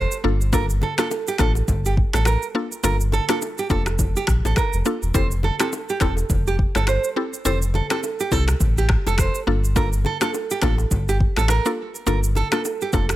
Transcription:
Already playing: C5
0.12 shaker
0.24 G1 A#3 D4 F4 A4
0.41 shaker
0.53 A#3 D4 F4 A4 A#4, kick, low conga, shaker
0.70 shaker
0.82 A4, high bongo, low conga
0.98 A#3 D4 F4 A4, finger snap, cross-stick, shaker
1.11 high bongo, shaker
1.28 G4, shaker
1.38 A1 A#3 D4 F4 A4, finger snap, kick, cross-stick, low bongo, shaker
1.55 high bongo, shaker
1.68 G1, kick, low bongo, low conga, shaker
1.86 G4, shaker
1.97 kick
2.13 A1 A4, finger snap, cross-stick, low bongo, shaker
2.25 A#4, finger snap, cross-stick, high bongo, shaker
2.42 shaker
2.55 A#3 D4 F4 A4
2.72 shaker
2.84 G1 A#3 D4 F4 A4 A#4, low conga, shaker
3.01 shaker
3.12 A4, high bongo, low conga, shaker
3.29 A#3 D4 F4 A4, finger snap, cross-stick, shaker
3.42 high bongo, shaker
3.58 G4, shaker
3.70 F1 A#3 D4 F4 A4, kick, low bongo, shaker
3.86 finger snap, cross-stick, high bongo, shaker
3.99 kick, low bongo, low conga, shaker
4.16 G4, shaker
4.27 A#1, finger snap, kick, cross-stick, shaker
4.45 A1 A4, low bongo, shaker
4.56 A#4, finger snap, kick, cross-stick, high bongo, shaker
4.73 F1, shaker
4.85 A#3 D4 F4 A4, shaker
5.03 E1, shaker
5.14 F1 C4 E4 G4 A4 C5, kick, low conga, shaker
5.31 shaker
5.43 A4, high bongo, low conga
5.60 C4 E4 G4 A4, finger snap, cross-stick, shaker
5.73 high bongo, shaker
5.89 G4, shaker
6.00 E1 C4 E4 G4 A4, finger snap, kick, cross-stick, low bongo, shaker
6.17 high bongo, shaker
6.30 F1, kick, low bongo, low conga, shaker
6.47 G4, shaker
6.59 kick
6.75 G1 A4, finger snap, cross-stick, low bongo, shaker
6.87 C5, finger snap, cross-stick, high bongo, shaker
7.04 shaker
7.16 C4 E4 G4 A4
7.34 shaker
7.45 F1 C4 E4 G4 A4 C5, low conga, shaker
7.62 shaker
7.74 A4, high bongo, low conga
7.90 C4 E4 G4 A4, finger snap, cross-stick, shaker
8.03 high bongo, shaker
8.20 G4, shaker
8.31 C2 C4 E4 G4 A4, kick, low bongo, shaker
8.48 finger snap, cross-stick, high bongo, shaker
8.60 A1, kick, low bongo, low conga, shaker
8.78 G4, shaker
8.89 finger snap, kick, cross-stick
9.06 F1 A4, low bongo, shaker
9.18 C5, finger snap, kick, cross-stick, high bongo, shaker
9.35 shaker
9.47 G1 A#3 D4 F4 A4
9.64 shaker
9.76 A#3 D4 F4 A4 A#4, kick, low conga, shaker
9.93 shaker
10.05 A4, high bongo, low conga
10.21 A#3 D4 F4 A4, finger snap, cross-stick, shaker
10.34 high bongo, shaker
10.51 G4, shaker
10.62 A1 A#3 D4 F4 A4, finger snap, kick, cross-stick, low bongo, shaker
10.78 high bongo, shaker
10.91 G1, kick, low bongo, low conga, shaker
11.09 G4, shaker
11.20 kick
11.36 A1 A4, finger snap, cross-stick, low bongo, shaker
11.48 A#4, finger snap, cross-stick, high bongo, shaker
11.65 A#3 D4 F4 A4, shaker
11.95 shaker
12.07 G1 A#3 D4 F4 A4 A#4, low conga, shaker
12.24 shaker
12.35 A4, high bongo, low conga, shaker
12.52 A#3 D4 F4 A4, finger snap, cross-stick, shaker
12.65 high bongo, shaker
12.81 G4, shaker
12.93 F1 A#3 D4 F4 A4, kick, low bongo, shaker
13.09 finger snap, cross-stick, high bongo, shaker

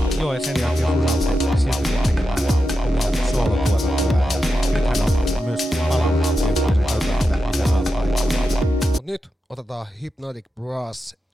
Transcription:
Already playing: D#1 C#4 D#4 F#4 A#4 D#5
0.11 closed hi-hat, shaker
0.44 closed hi-hat, shaker
0.56 D#2, snare, shaker
0.76 shaker
0.88 C#4 D#4 F#4 A#4
1.08 C#4 D#4 F#4 A#4, closed hi-hat, shaker
1.20 D#1, shaker
1.40 C#2 C#4 D#4 F#4 A#4, closed hi-hat, shaker
1.52 kick
1.72 closed hi-hat, shaker
1.85 D#1, snare, shaker
2.04 kick, closed hi-hat, shaker
2.17 cross-stick
2.37 C#2, cross-stick, shaker
2.49 C#4 D#4 F#4 A#4, kick, shaker
2.69 D#1, cross-stick, closed hi-hat, shaker
3.01 closed hi-hat, shaker
3.14 snare, shaker
3.33 D#1, shaker
3.46 C#2 C#4 D#4 F#4 A#4, kick
3.66 C#4 D#4 F#4 A#4, kick, cross-stick, closed hi-hat, shaker
3.79 shaker
3.98 C#4 D#4 F#4 A#4, closed hi-hat, shaker
4.10 kick
4.30 closed hi-hat, shaker
4.43 D#1, snare, shaker
4.63 closed hi-hat, shaker
4.75 cross-stick
4.95 D#1, closed hi-hat, shaker
5.07 D#1 C#4 D#4 F#4 A#4, kick, shaker
5.27 closed hi-hat, shaker
5.59 closed hi-hat, shaker
5.72 D#2, snare, shaker
5.91 shaker
6.04 C#4 D#4 F#4 A#4
6.24 C#4 D#4 F#4 A#4, closed hi-hat, shaker
6.36 D#1, shaker
6.56 C#2 C#4 D#4 F#4 A#4, closed hi-hat, shaker
6.68 kick
6.88 closed hi-hat, shaker
7.01 D#1, snare, shaker
7.21 kick, closed hi-hat, shaker
7.34 cross-stick
7.53 C#2, cross-stick, closed hi-hat, shaker
7.65 C#4 D#4 F#4 A#4, kick, shaker
7.85 D#1, cross-stick, closed hi-hat, shaker
8.17 closed hi-hat, shaker
8.30 snare, shaker
8.49 D#1, shaker
8.61 C#4 D#4 F#4 A#4, kick
8.81 C#4 D#4 F#4 A#4, kick, cross-stick, closed hi-hat, shaker
8.94 A#1, shaker

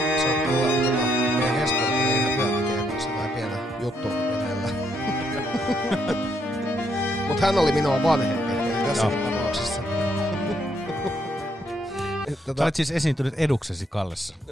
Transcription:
Already playing: D#3 D#4 D#6
0.00 G4
0.45 C3 F4 G#4 D6
0.69 D#6
0.83 F6
0.93 B2 D#4 F#4 D#6
1.41 A#2 G4 D6
1.66 D#6
1.78 F6
1.89 C3 D#4 D#6
2.38 G#2 F4 G#4 D6
2.64 C6
2.78 C6
2.89 A#2 D#4 G4 A#5
3.41 A#2 D4 F4
3.94 D#3 C4 D#4 D#5
4.44 G2 A#3 D4 D5
4.70 D#4 D#5
4.83 F4 F5
4.94 C3 D#4 G4 G5
5.32 G#4 G#5
5.43 A#2 D4 G4 G5
5.92 G#2 C4 D#4 D#5
6.17 C4
6.41 G#2 A#3 D4 D5
6.65 D#4 D#5
6.78 F4 F5
6.89 G2 G4 G5
7.27 G#4 G#5
7.38 A#3 G4 G5
7.86 G#2 C4 D#4 D#5
8.35 A#2 A#3 D4 D5
8.59 F4 F5
8.72 G4 G5
8.84 G#3 F4 F5
9.08 D4 D5
9.33 D#2 G3 D#4 D#5
9.57 F4 F5
9.70 G4 G5
9.82 G2 G3 D#4 D#5
10.34 G#2 F3 D4 D5
10.59 C4 C5
10.73 F4 F5
10.86 A#2 D#3 G4 G5
11.39 D3
11.65 F4
11.91 G2 G4

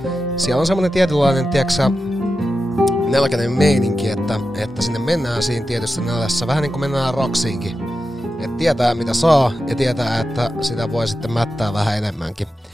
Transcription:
0.04 F3 F4 C5
0.43 D5
0.65 F3
1.04 D#5
1.23 F3 F5
1.82 G3
2.20 A3 F4
2.38 A#2 F3
2.78 G4
2.98 A#2
3.37 G#2
3.56 G2 B3 D4 F4 G4
3.97 F4
4.17 G#2 B4
4.59 B2
4.77 C3 A#3 D#4 A#4
5.19 D#4
5.35 C3 G#4
5.79 A4
5.97 F3 C4 D#4
6.40 D#4
6.58 F3
7.02 D#4
7.18 A#2 F3 D4 F4 G#4
7.60 F4
7.79 A#2 A#4
8.24 G#4
8.38 A#2
8.80 F4
8.98 A#2
9.40 G#4
9.58 D#3 C#4 F4 A#4
10.17 D#3 G#4
10.55 G4
10.76 D#3
11.20 F4
11.35 D#3

